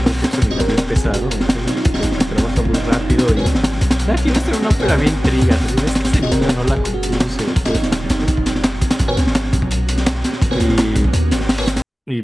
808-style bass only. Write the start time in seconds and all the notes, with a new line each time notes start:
Already playing: B1
0.42 D#1
0.60 G#1
0.69 D#1
0.96 F#1
1.86 D#1
2.03 G#1
2.12 D#1
2.38 F#1
3.29 G#1
3.45 C#2
3.54 G#1
3.81 B1
4.70 G#1
4.88 C#2
4.97 G#1
5.24 B1
5.42 D#2
5.60 G#1
6.13 D#1
6.31 G#1
6.40 D#1
6.68 F#1
7.56 D#1
7.74 G#1
7.83 D#1
8.10 F#1
8.99 G#1
9.17 C#2
9.26 G#1
9.53 B1
10.41 G#1
10.60 C#2
10.69 G#1
10.96 B1
11.13 D#2
11.31 G#1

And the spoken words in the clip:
porque de hecho ni la había empezado, entonces pues, como que trabaja muy rápido y cada que iba a ser una ópera había intrigas, así de es que ese niño no la compuso y todo este tipo. Y, y